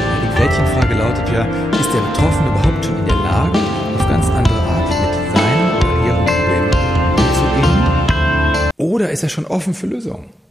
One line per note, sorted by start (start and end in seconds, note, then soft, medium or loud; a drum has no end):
0.00 0.34 A1 medium
0.00 4.42 D3 medium
0.00 4.42 C4 medium
0.00 0.79 D4 medium
0.00 0.35 G4 medium
0.00 0.79 A4 medium
0.00 0.36 D5 medium
0.36 0.80 F1 medium
0.36 0.82 G4 medium
0.36 0.82 E5 medium
0.36 floor tom medium
0.60 floor tom medium
0.82 2.14 G1 medium
0.82 2.62 A#3 medium
0.82 1.27 D4 medium
0.82 3.51 F5 medium
0.82 kick medium
0.82 floor tom medium
1.28 1.73 E3 medium
1.73 2.18 F4 medium
1.73 snare loud
2.18 3.11 G1 medium
2.18 2.64 D4 medium
2.18 floor tom medium
2.64 3.09 E3 medium
2.64 4.44 A3 medium
2.64 kick medium
3.09 3.96 G2 medium
3.09 3.54 F4 medium
3.09 kick medium
3.32 floor tom medium
3.54 3.99 G4 medium
3.54 snare loud
3.99 4.43 G1 medium
3.99 4.45 G4 medium
3.99 floor tom medium
4.23 floor tom medium
4.45 5.78 F1 loud
4.45 8.06 F3 medium
4.45 8.71 C4 medium
4.45 8.06 D4 medium
4.45 4.91 E4 loud
4.45 8.06 A4 loud
4.45 kick loud
4.45 floor tom loud
4.45 tambourine medium
4.91 5.36 D4 medium
4.91 tambourine medium
5.36 5.81 E4 medium
5.36 6.28 A4 medium
5.36 snare loud
5.36 tambourine loud
5.81 6.69 E1 loud
5.81 6.27 F4 medium
5.81 kick medium
5.81 floor tom medium
6.26 6.72 D4 medium
6.26 8.09 C5 loud
6.26 tambourine medium
6.72 7.16 F1 loud
6.72 7.17 F4 medium
6.72 kick loud
6.72 tambourine medium
6.95 floor tom medium
7.18 7.61 C2 medium
7.18 7.63 G4 medium
7.18 snare loud
7.18 tambourine loud
7.63 8.07 C2 medium
7.63 8.08 F4 medium
7.63 floor tom medium
7.63 tambourine medium
7.86 floor tom medium
8.08 8.71 D2 loud
8.08 8.71 D3 medium
8.08 8.71 A3 medium
8.08 8.54 E4 loud
8.08 8.71 A4 loud
8.08 8.71 C5 loud
8.08 kick loud
8.08 floor tom loud
8.08 tambourine medium
8.54 8.71 D4 medium
8.54 tambourine medium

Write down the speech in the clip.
Ja, die Gretchenfrage lautet ja, ist der Betroffene überhaupt schon in der Lage, auf ganz andere Art mit seinem oder ihrem Problem umzugehen? Oder ist er schon offen für Lösungen?